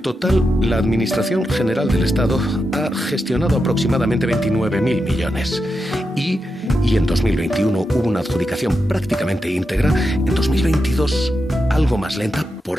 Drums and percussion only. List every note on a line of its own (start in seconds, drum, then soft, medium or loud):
0.29 cajon bass loud
0.71 cajon slap soft
1.13 cajon slap loud
1.50 cajon bass loud
1.89 cajon bass medium
2.30 cajon bass medium
2.73 cajon slap loud
3.10 cajon slap soft
3.49 cajon bass loud
3.89 cajon bass medium
4.33 cajon slap loud
4.68 cajon slap soft
5.09 cajon bass medium
5.48 cajon slap soft
5.93 cajon slap medium
6.30 cajon slap soft
6.70 cajon bass loud
7.11 cajon slap soft
7.53 cajon slap loud
7.90 cajon bass loud
8.30 cajon bass medium
8.70 cajon bass medium
9.13 cajon slap loud
9.51 cajon slap soft
9.90 cajon bass loud
10.30 cajon bass medium
10.73 cajon slap loud
11.09 cajon slap soft
11.50 cajon bass medium
11.89 cajon slap soft
12.34 cajon slap loud